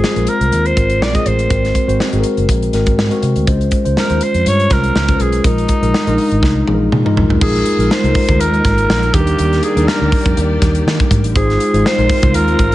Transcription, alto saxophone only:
Already playing: G#4
0.29 A#4
0.66 C5
1.02 D5
1.15 D#5
1.26 C5
3.99 A#4
4.23 C5
4.48 C#5
4.72 A#4
5.22 G#4
5.46 D#4
7.42 G#4
7.91 C5
8.40 A#4
9.14 G4
9.63 G#4
9.87 A#4
11.36 G#4
11.86 C5
12.35 A#4

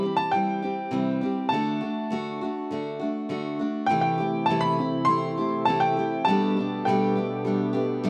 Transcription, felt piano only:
Already playing: E3 C4 E4
0.04 G4
0.34 E4
0.63 C4
0.93 E4
1.22 C4
1.52 A3
1.82 A3
2.11 D4
2.41 F#4
2.72 D4
3.01 A3
3.30 D4
3.60 A3
3.90 E3
4.20 A3
4.49 G4
4.80 C4
5.09 G4
5.38 A3
5.67 C4
5.96 G4
6.27 G3
6.56 B3
6.86 A4
7.15 D4
7.45 A4
7.75 B3
8.05 D4

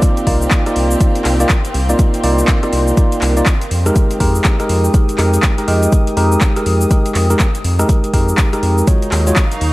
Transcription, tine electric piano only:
Already playing: A#3 D#4 F4 D5
0.27 A#3 D#4 F4 D5
0.66 A#3 D#4 F4 D5
1.01 A#3 D#4 F4 D5
1.40 A#3 D#4 F4 D5
1.89 A#3 D#4 F4 D5
2.23 A#3 D#4 F4 D5
2.63 A#3 D#4 F4 D5
2.97 A#3 D#4 F4 D5
3.37 A#3 D#4 F4 D5
3.86 G#3 D#4 G4 A#4
4.20 G#3 D#4 G4 A#4
4.60 G#3 D#4 G4 A#4
4.94 G#3 D#4 G4 A#4
5.19 G#3 D#4 G4 A#4
5.58 G#3 D#4 G4 A#4
5.68 G#3 D#4 G4 A#4
6.17 G#3 D#4 G4 A#4
6.56 G#3 D#4 G4 A#4
6.91 G#3 D#4 G4 A#4
7.30 G#3 D#4 G4 A#4
7.79 G#3 D#4 G4 A#4
8.14 G#3 D#4 G4 A#4
8.53 G#3 D#4 G4 A#4
8.87 G#3 F4 F#4 C#5
9.27 G#3 F4 F#4 C#5

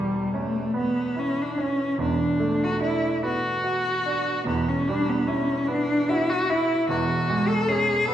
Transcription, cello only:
Already playing: G3
0.35 A3
0.77 B3
1.19 C#4
1.41 D4
1.60 C#4
2.01 D4
2.64 F#4
2.82 E4
3.25 F#4
4.47 B3
4.69 C#4
4.88 D4
5.09 B3
5.27 C#4
5.67 D4
6.09 E4
6.29 F#4
6.50 E4
6.89 F#4
7.48 A4
7.68 G#4
8.06 A4

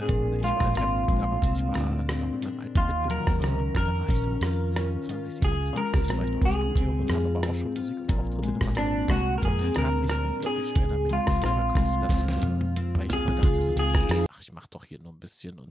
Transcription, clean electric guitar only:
Already playing: G#4
0.44 F4
0.77 F4
2.77 F4
3.11 A#4
3.77 A#4
5.45 G#4
5.77 A#4
6.45 G#4
8.78 D4
9.11 F#4
9.38 A#4
9.45 G#4
9.78 A#4
10.11 A#4
10.46 G#4
11.13 F4
11.46 F4
13.13 G#4
13.79 G#4

